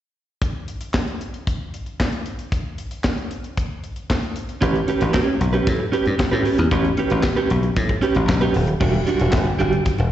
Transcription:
0.42 kick loud
0.42 closed hi-hat medium
0.68 closed hi-hat medium
0.81 closed hi-hat medium
0.94 kick loud
0.94 snare loud
0.94 clap medium
1.08 closed hi-hat soft
1.21 closed hi-hat medium
1.34 closed hi-hat soft
1.47 kick loud
1.47 closed hi-hat medium
1.74 closed hi-hat medium
1.86 closed hi-hat soft
2.00 kick loud
2.00 snare loud
2.00 clap medium
2.13 closed hi-hat soft
2.26 closed hi-hat medium
2.39 closed hi-hat soft
2.52 kick loud
2.52 closed hi-hat medium
2.78 closed hi-hat medium
2.91 closed hi-hat medium
3.04 kick loud
3.04 snare loud
3.04 clap medium
3.18 closed hi-hat soft
3.31 closed hi-hat medium
3.44 closed hi-hat soft
3.57 kick loud
3.57 closed hi-hat medium
3.84 closed hi-hat soft
3.96 closed hi-hat soft
4.10 kick loud
4.10 snare loud
4.10 clap medium
4.23 closed hi-hat soft
4.36 closed hi-hat medium
4.49 closed hi-hat soft
4.61 4.80 A1 loud
4.61 4.78 C#4 medium
4.61 4.79 G4 medium
4.61 4.79 B4 medium
4.61 kick loud
4.61 closed hi-hat medium
4.76 closed hi-hat soft
4.87 5.01 C#4 medium
4.87 5.00 G4 medium
4.87 4.99 B4 medium
4.87 closed hi-hat medium
5.00 5.11 A1 medium
5.00 5.12 C#4 soft
5.00 5.13 G4 medium
5.00 5.14 B4 medium
5.00 closed hi-hat medium
5.13 5.34 C#4 medium
5.13 5.27 G4 medium
5.13 5.26 B4 medium
5.13 kick loud
5.13 snare loud
5.13 clap medium
5.27 muted clean electric guitar stroke soft
5.40 5.59 B1 medium
5.40 muted clean electric guitar stroke soft
5.40 closed hi-hat medium
5.53 5.67 C#4 medium
5.53 5.67 G4 medium
5.53 5.66 B4 medium
5.53 closed hi-hat soft
5.67 5.85 A2 medium
5.67 kick loud
5.67 closed hi-hat medium
5.79 muted clean electric guitar stroke soft
5.92 6.09 C#4 medium
5.92 6.06 G4 medium
5.92 6.05 B4 loud
5.92 closed hi-hat medium
6.06 6.15 G2 medium
6.06 muted clean electric guitar stroke soft
6.06 closed hi-hat soft
6.18 muted clean electric guitar stroke soft
6.18 muted slap bass stroke soft
6.18 kick loud
6.18 snare loud
6.18 clap medium
6.31 6.41 A2 medium
6.31 6.44 C#4 medium
6.31 6.45 G4 medium
6.31 6.46 B4 medium
6.45 6.58 C#4 medium
6.45 6.59 G4 medium
6.45 6.57 B4 medium
6.45 open hi-hat medium
6.58 6.68 E2 medium
6.58 muted clean electric guitar stroke medium
6.58 closed hi-hat soft
6.71 6.90 A1 loud
6.71 6.88 C#4 medium
6.71 6.84 G4 medium
6.71 6.83 B4 medium
6.71 kick loud
6.71 closed hi-hat medium
6.84 muted clean electric guitar stroke medium
6.84 closed hi-hat soft
6.97 7.11 C#4 medium
6.97 7.11 G4 medium
6.97 7.10 B4 medium
6.97 closed hi-hat medium
7.10 7.20 A1 medium
7.10 7.23 C#4 medium
7.10 7.24 G4 medium
7.10 7.24 B4 medium
7.10 closed hi-hat medium
7.23 muted clean electric guitar stroke soft
7.23 kick loud
7.23 snare loud
7.23 clap loud
7.36 7.49 C#4 medium
7.36 7.49 G4 medium
7.36 7.50 B4 medium
7.36 closed hi-hat soft
7.50 7.69 B1 medium
7.50 muted clean electric guitar stroke soft
7.50 closed hi-hat medium
7.63 muted clean electric guitar stroke soft
7.63 closed hi-hat soft
7.76 7.95 A2 loud
7.76 kick loud
7.76 closed hi-hat medium
7.89 muted clean electric guitar stroke soft
7.89 kick medium
7.89 closed hi-hat soft
8.02 8.19 C#4 medium
8.02 8.15 G4 loud
8.02 8.14 B4 loud
8.02 closed hi-hat medium
8.15 8.25 A1 medium
8.15 muted clean electric guitar stroke soft
8.15 closed hi-hat soft
8.28 8.47 B1 loud
8.28 muted clean electric guitar stroke soft
8.28 kick loud
8.28 snare loud
8.28 clap medium
8.41 8.54 C#4 medium
8.41 8.55 G4 medium
8.41 8.55 B4 medium
8.41 closed hi-hat soft
8.54 8.73 D#1 medium
8.54 muted clean electric guitar stroke soft
8.54 open hi-hat medium
8.67 muted clean electric guitar stroke medium
8.67 closed hi-hat soft
8.80 8.99 E1 loud
8.80 8.97 G3 medium
8.80 8.94 D4 medium
8.80 8.93 F#4 medium
8.80 kick loud
8.80 crash loud
8.94 muted clean electric guitar stroke soft
9.06 9.20 G3 medium
9.06 9.19 D4 medium
9.06 9.19 F#4 medium
9.06 closed hi-hat medium
9.19 9.30 E1 medium
9.19 9.31 G3 soft
9.19 9.32 D4 medium
9.19 9.33 F#4 medium
9.19 closed hi-hat medium
9.32 9.51 G1 medium
9.32 muted clean electric guitar stroke soft
9.32 kick loud
9.32 snare loud
9.32 clap loud
9.46 muted clean electric guitar stroke medium
9.59 9.78 G1 loud
9.59 9.76 G3 medium
9.59 9.72 D4 medium
9.59 9.71 F#4 medium
9.59 closed hi-hat medium
9.73 muted clean electric guitar stroke soft
9.73 closed hi-hat soft
9.86 kick loud
9.86 snare soft
9.86 closed hi-hat medium
9.98 10.08 E1 medium
9.98 muted clean electric guitar stroke soft
9.98 closed hi-hat soft

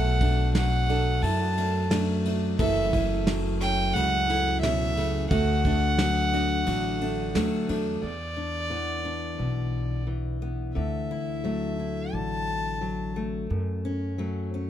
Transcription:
0.00 1.19 B1 loud
0.00 1.23 B2 medium
0.00 0.20 A3 medium
0.00 0.90 A4 medium
0.00 0.51 F#5 medium
0.21 1.56 A3 medium
0.21 1.57 D4 medium
0.21 kick medium
0.21 ride medium
0.55 1.90 F#3 medium
0.55 1.23 F#4 medium
0.55 1.24 F#5 medium
0.55 snare loud
0.55 ride medium
0.89 1.90 D4 medium
0.89 2.59 A4 medium
0.89 ride medium
1.23 2.55 F#2 loud
1.23 2.55 F#2 medium
1.23 1.39 E4 medium
1.23 1.91 A5 medium
1.23 ride medium
1.40 2.66 F#4 medium
1.57 2.24 A3 medium
1.57 2.25 D4 medium
1.57 ride medium
1.90 2.96 F#3 medium
1.90 5.31 A3 medium
1.90 2.66 D4 medium
1.90 snare loud
1.90 ride medium
2.25 2.66 A3 medium
2.25 2.55 D4 medium
2.25 ride medium
2.58 3.91 F#1 loud
2.58 5.27 F#2 medium
2.58 5.31 E3 medium
2.58 3.62 A4 medium
2.58 3.23 E5 loud
2.58 kick loud
2.58 ride medium
2.93 4.28 A3 medium
2.93 4.29 E4 medium
2.93 kick medium
2.93 ride medium
3.27 5.27 F#3 medium
3.27 snare loud
3.27 ride medium
3.60 4.61 C#4 medium
3.60 5.27 A4 medium
3.60 3.94 G5 loud
3.60 ride medium
3.93 5.27 C#2 loud
3.93 4.63 C#3 medium
3.93 5.38 F#4 medium
3.93 4.60 F#5 loud
3.93 ride medium
4.29 4.95 A3 medium
4.29 5.27 E4 medium
4.29 ride medium
4.61 4.97 B2 medium
4.61 5.38 C#4 medium
4.61 5.26 E5 loud
4.61 snare medium
4.61 ride medium
4.96 5.31 C#3 medium
4.96 5.29 A3 medium
4.96 ride medium
5.30 6.63 D2 loud
5.30 6.65 D3 medium
5.30 5.63 A3 medium
5.30 6.33 F#4 medium
5.30 7.65 F#5 medium
5.30 kick medium
5.30 ride medium
5.65 7.00 A3 medium
5.65 7.01 D4 medium
5.65 kick medium
5.65 ride medium
5.98 7.33 F#3 medium
5.98 6.65 F#4 medium
5.98 snare loud
5.98 ride medium
6.33 7.34 D4 medium
6.33 8.04 F#4 medium
6.33 ride soft
6.66 7.32 A1 loud
6.66 7.99 D3 medium
6.66 8.10 F#4 medium
6.66 ride medium
7.01 7.68 A3 medium
7.01 7.68 D4 medium
7.01 ride medium
7.35 7.65 D2 medium
7.35 7.99 F#3 medium
7.35 8.03 A3 medium
7.35 8.10 D4 medium
7.35 snare loud
7.35 ride medium
7.69 8.00 E2 medium
7.69 8.10 A3 medium
7.69 7.99 D4 medium
7.69 ride medium
8.01 10.75 E2 medium
8.01 9.35 E2 medium
8.01 10.04 D5 medium
8.37 9.04 D4 soft
8.70 10.06 E3 medium
8.70 10.41 B3 soft
9.05 10.72 D4 soft
9.38 10.72 B1 medium
9.38 10.07 B2 soft
10.07 11.43 E3 medium
10.42 10.72 B3 soft
10.75 12.09 D2 medium
10.75 12.12 D3 medium
10.75 12.15 E5 medium
11.11 11.78 E4 medium
11.44 12.80 F#3 medium
11.44 13.16 A3 soft
11.80 13.46 E4 soft
12.13 13.46 A1 medium
12.13 13.46 D3 medium
12.13 13.16 A5 medium
12.81 13.46 F#3 medium
13.16 14.19 A3 soft
13.50 14.69 F#2 medium
13.85 14.54 C#4 medium
14.18 14.69 F#3 medium
14.18 14.69 A3 medium
14.54 14.69 C#4 soft

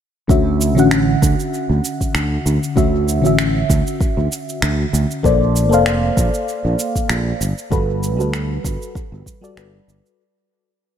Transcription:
0.28 0.77 D2 medium
0.28 0.72 D3 medium
0.28 0.73 C#4 medium
0.28 0.73 F#4 medium
0.28 0.74 E5 medium
0.28 kick loud
0.28 cabasa soft
0.61 cabasa medium
0.75 1.15 A1 medium
0.75 2.72 D3 medium
0.75 2.73 C#4 medium
0.75 2.74 F#4 medium
0.75 cabasa soft
0.79 2.75 F#5 medium
0.91 finger snap loud
0.91 cabasa soft
1.22 1.33 D2 medium
1.22 kick loud
1.22 cabasa medium
1.40 cabasa soft
1.54 cabasa soft
1.69 1.79 D2 medium
1.85 cabasa medium
2.01 kick medium
2.01 cabasa soft
2.15 2.36 D2 medium
2.15 finger snap loud
2.15 cabasa soft
2.46 2.57 D2 medium
2.46 cabasa medium
2.63 cabasa soft
2.76 3.24 D2 medium
2.76 3.20 D3 medium
2.76 3.20 C#4 medium
2.76 3.21 F#4 medium
2.76 3.21 E5 medium
2.76 kick loud
2.76 cabasa soft
3.08 cabasa medium
3.22 3.62 A1 medium
3.22 5.19 D3 medium
3.22 5.20 C#4 medium
3.22 5.21 F#4 medium
3.22 cabasa soft
3.26 5.22 E5 medium
3.39 finger snap loud
3.39 cabasa soft
3.70 3.81 D2 medium
3.70 kick loud
3.70 cabasa medium
3.87 cabasa soft
4.01 kick loud
4.01 cabasa soft
4.17 4.27 D2 medium
4.32 cabasa medium
4.49 cabasa soft
4.62 4.84 D2 loud
4.62 finger snap loud
4.62 cabasa soft
4.93 5.04 D2 medium
4.93 cabasa medium
5.11 cabasa soft
5.23 5.72 A#1 medium
5.23 5.67 A#3 medium
5.23 5.68 A4 medium
5.23 5.68 C5 medium
5.23 5.69 D5 loud
5.23 kick loud
5.23 cabasa soft
5.56 cabasa medium
5.69 6.09 F1 loud
5.69 7.38 A#3 medium
5.69 7.39 A4 medium
5.69 7.39 C5 medium
5.69 cabasa soft
5.74 7.40 F5 loud
5.86 finger snap loud
5.86 cabasa soft
6.17 6.28 A#1 medium
6.17 kick loud
6.17 cabasa medium
6.34 cabasa soft
6.48 cabasa soft
6.65 6.74 A#1 medium
6.79 cabasa medium
6.96 kick medium
6.96 cabasa soft
7.09 7.31 A#1 loud
7.09 finger snap loud
7.09 cabasa soft
7.41 7.52 G1 medium
7.41 cabasa medium
7.58 cabasa soft
7.70 8.19 G1 medium
7.70 8.15 G3 medium
7.70 8.15 F#4 medium
7.70 8.16 A4 medium
7.70 8.16 B4 medium
7.70 kick loud
7.70 cabasa soft
8.03 cabasa medium
8.17 8.57 D2 loud
8.17 9.39 G3 medium
8.17 9.39 F#4 medium
8.17 9.40 A4 medium
8.17 cabasa soft
8.21 9.41 B4 medium
8.34 finger snap loud
8.34 cabasa soft
8.64 8.76 G1 medium
8.64 kick loud
8.64 cabasa medium
8.82 cabasa soft
8.95 kick loud
8.95 cabasa soft
9.12 9.21 G1 medium
9.26 kick medium
9.26 cabasa medium
9.41 9.53 G3 medium
9.41 9.53 F#4 medium
9.41 9.54 A4 medium
9.41 9.54 D5 medium
9.41 cabasa soft
9.56 9.79 G1 loud
9.56 10.15 G3 medium
9.56 10.15 F#4 medium
9.56 10.16 A4 medium
9.56 10.16 B4 medium
9.56 finger snap loud
9.56 cabasa soft
9.88 9.99 G1 medium
9.88 cabasa medium
10.06 cabasa soft

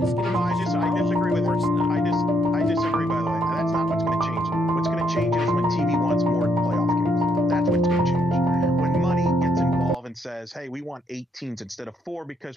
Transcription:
0.02 1.28 A#2 soft
0.02 0.28 D5 soft
0.18 0.44 A#5 soft
0.34 0.87 F3 soft
0.34 0.51 C6 soft
0.51 0.77 A#5 soft
0.66 1.19 D4 soft
0.66 0.93 F5 soft
0.83 1.09 A#5 soft
0.99 1.51 F3 soft
0.99 1.25 D5 soft
1.15 1.41 A#5 soft
1.31 2.58 A#2 soft
1.31 1.58 D5 soft
1.48 1.74 A#5 soft
1.63 2.16 D4 soft
1.63 1.80 C6 soft
1.80 2.07 A#5 soft
1.96 2.49 F3 soft
1.96 2.23 F5 soft
2.12 2.39 A#5 soft
2.28 2.62 D4 soft
2.28 2.55 D5 soft
2.45 2.62 A#5 soft
2.61 3.85 A2 medium
2.61 2.87 E5 soft
2.77 3.04 C6 soft
2.94 3.45 E3 soft
2.94 3.10 D6 soft
3.10 3.36 C6 soft
3.27 3.52 A5 soft
3.42 3.68 C6 soft
3.58 4.08 E3 soft
3.58 3.84 E5 soft
3.74 3.99 C6 soft
3.90 5.13 A2 soft
3.90 4.15 E5 soft
4.07 4.31 C6 soft
4.21 4.37 D6 soft
4.37 4.62 C6 soft
4.52 5.04 E3 soft
4.52 4.78 A5 soft
4.69 4.94 C6 soft
4.86 5.11 E5 soft
5.01 5.17 C6 soft
5.16 6.38 A#2 medium
5.16 5.42 D5 soft
5.32 5.58 A#5 soft
5.48 5.98 F3 soft
5.48 5.64 C6 medium
5.64 5.89 A#5 medium
5.79 6.29 D4 soft
5.79 6.04 F5 medium
5.94 6.19 A#5 soft
6.10 6.61 F3 soft
6.10 6.35 D5 medium
6.26 6.51 A#5 soft
6.41 7.64 A#2 medium
6.41 6.67 D5 soft
6.57 6.83 A#5 soft
6.73 7.24 D4 soft
6.73 6.89 C6 soft
6.89 7.14 A#5 soft
7.05 7.56 F3 soft
7.05 7.31 F5 medium
7.21 7.46 A#5 soft
7.37 7.68 D4 soft
7.37 7.62 D5 soft
7.52 7.68 A#5 medium
7.68 8.91 F2 medium
7.68 7.93 C5 medium
7.83 8.09 A5 soft
7.99 8.50 C3 soft
7.99 8.15 A#5 medium
8.15 8.41 A5 medium
8.31 8.83 C4 medium
8.31 8.57 F5 medium
8.47 8.73 A5 soft
8.62 9.14 C3 soft
8.62 8.89 C5 soft
8.79 9.04 A5 soft
8.94 9.95 F2 soft
8.94 9.20 C5 soft
9.10 9.36 A5 soft
9.26 9.77 C4 soft
9.26 9.42 A#5 soft
9.41 9.67 A5 soft
9.57 9.95 C3 soft
9.57 9.83 F5 medium
9.73 9.95 A5 soft
9.89 9.95 C4 soft
9.89 9.95 C5 soft

